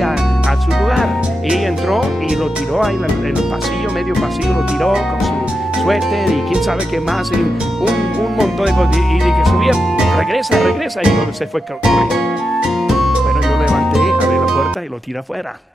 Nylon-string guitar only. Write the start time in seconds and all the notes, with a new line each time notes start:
Already playing: F3 A#3 C#4 F4
0.16 A#3 C#4 F4
0.44 muted nylon-string guitar stroke
0.69 A#3 C4 F#4
0.96 C3 D#3 A#3 C4 F#4
1.50 C3 D#3 A3 C4 F4
1.77 A3 C4 F4
2.03 C3 D#3 A3 C4 F4
2.30 A3 C4 F4
2.56 muted nylon-string guitar stroke
2.83 A#3 C#4 F4
3.09 F3 A#3 C#4 F4
3.62 F3 A#3 C#4 F4
3.89 A#3 C#4 F4
4.16 F3 A#3 C#4 F4
4.42 A#3 C#4 F4
4.68 muted nylon-string guitar stroke
4.94 A#3 C4 F#4
5.21 C3 D#3 A#3 C4 F#4
5.74 C3 D#3 A3 C4 F4
6.00 A3 C4 F4
6.26 C3 D#3 A3 C4 F4
6.53 A3 C4 F4
6.80 muted nylon-string guitar stroke
7.05 A#3 C#4 F4
7.32 F3 A#3 C#4 F4
7.84 F3 A#3 C#4 F4
8.12 A#3 C#4 F4
8.38 F3 A#3 C#4 F4
8.65 A#3 C#4 F4
8.92 muted nylon-string guitar stroke
9.18 A#3 C4 F#4
9.45 C3 D#3 A#3 C4 F#4
9.99 C4 D#4 F4
10.51 C4 D#4 F4
11.05 F3 A#3 C#4
11.84 F3 A#3 C#4
12.09 F3 A#3 C#4 F4
12.36 A#3 C#4 F4
12.63 F3 A#3 C#4 F4
12.89 A#3 C#4 F4
13.15 muted nylon-string guitar stroke
13.41 A#3 C4 F#4
13.67 C3 D#3 A#3 C4 F#4
14.20 C3 D#3 A3 C4 F4
14.47 A3 C4 F4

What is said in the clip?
a, su lugar. Ella entró y lo tiró ahí en el, pasillo, medio pasillo, lo tiró con su suéter y quién sabe qué más y un, un montón de cosas. Y dije, Sofía, regresa, regresa y luego se fue corriendo. Bueno, yo levanté, abrí la puerta y lo tiré afuera.